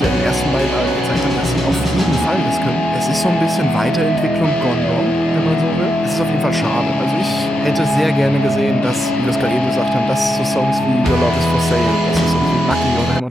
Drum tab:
CC |x-x-x-x---------|----------------|----------------|----------------|
SD |--------oooooooo|----------------|----------------|----------------|
BD |o---------------|----------------|----------------|----------------|

CC |----------------|x-x-x-x-x-x-x-x-|
SD |----------------|--------o-------|
BD |----------------|o---------------|